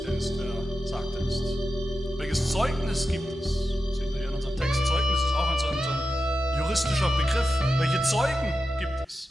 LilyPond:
<<
  \new Staff \with { instrumentName = "Overdriven electric guitar" } { \time 12/8 \key e \minor \tempo 4. = 53 r1. | d''4. e''4. d''8 e''8 e''2 | }
  \new Staff \with { instrumentName = "Tonewheel organ" } { \time 12/8 \key e \minor <fis' g' d''>1. | <e' b' d''>1. | }
  \new Staff \with { instrumentName = "Upright bass" } { \clef bass \time 12/8 \key e \minor e,,4. e,,4. e,,4 e,8 e,,4. | c,4. c,4. c,4 c8 c,4. | }
>>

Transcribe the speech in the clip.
der ist, wer sagt er ist? Welches Zeugnis gibt es? Das sehen wir hier in unserem Text. Zeugnis ist auch so ein, so ein juristischer Begriff. Welche Zeugen gibt es?